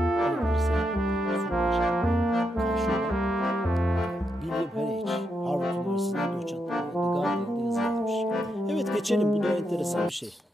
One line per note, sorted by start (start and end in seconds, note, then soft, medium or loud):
0.00 0.42 F4 medium
0.00 0.42 A4 medium
0.15 0.27 G3 medium
0.15 0.28 A#3 soft
0.15 0.28 D4 medium
0.41 0.77 D2 medium
0.41 0.95 A3 loud
0.41 0.96 D4 medium
0.70 0.81 F3 medium
0.70 0.82 A3 medium
0.70 0.82 D4 medium
0.94 1.15 C2 medium
0.94 1.49 G3 medium
0.94 1.49 D4 medium
1.24 1.36 F3 soft
1.24 1.36 A3 soft
1.24 1.36 D4 medium
1.49 1.86 A#1 medium
1.49 2.04 F3 loud
1.49 2.06 A#3 medium
1.76 1.89 F3 medium
1.76 1.89 A#3 medium
1.76 1.89 D4 medium
2.02 2.22 F2 medium
2.02 2.44 A#3 loud
2.02 2.45 D4 medium
2.30 2.42 F3 medium
2.30 2.42 A#3 medium
2.30 2.42 D4 medium
2.56 2.92 C2 medium
2.56 3.12 A3 loud
2.56 3.11 C4 medium
2.85 2.96 F3 medium
2.85 2.97 G3 medium
2.85 2.97 C4 medium
3.10 3.29 C2 medium
3.10 3.66 G3 medium
3.10 3.67 A#3 medium
3.39 3.50 E3 soft
3.39 3.51 G3 soft
3.39 3.51 C4 medium
3.64 4.00 F2 medium
3.64 4.19 F3 medium
3.64 4.20 A3 medium
3.93 4.05 F3 medium
3.93 4.05 A3 soft
3.93 4.05 C4 medium
4.20 4.39 C2 medium
4.48 4.60 F3 medium
4.48 4.60 A3 medium
4.48 4.60 C4 medium
4.74 5.05 A3 medium
5.04 5.16 F3 soft
5.04 5.28 G3 medium
5.04 5.16 A3 soft
5.04 5.16 C4 medium
5.29 5.80 F3 medium
5.59 5.70 F3 soft
5.59 5.71 A3 soft
5.59 5.71 C4 medium
5.84 6.17 G3 loud
6.13 6.25 F3 medium
6.13 6.42 F3 medium
6.13 6.25 A#3 medium
6.13 6.25 D4 medium
6.40 6.72 E3 medium
6.68 6.92 D3 medium
6.68 6.79 F3 soft
6.68 6.80 A#3 soft
6.68 6.80 D4 soft
6.93 7.24 F3 loud
7.22 7.33 G3 medium
7.22 7.46 G3 medium
7.22 7.33 A#3 soft
7.22 7.34 D4 medium
7.46 8.03 A#3 medium
7.75 7.87 G3 medium
7.75 7.87 A#3 soft
7.75 7.87 D4 medium
8.01 8.46 A3 loud
8.29 8.41 E3 medium
8.29 8.41 G3 soft
8.29 8.41 C4 medium
8.47 8.56 A3 medium
8.55 8.97 G3 medium
8.83 8.95 E3 soft
8.83 8.95 G3 soft
8.83 8.96 C4 medium
9.10 9.42 G#3 loud
9.39 9.51 D#3 medium
9.39 9.67 G3 medium
9.39 9.51 G#3 medium
9.39 9.52 C4 medium
9.66 10.09 F3 medium
9.93 10.05 D#3 medium
9.93 10.05 G#3 soft
9.93 10.06 C4 medium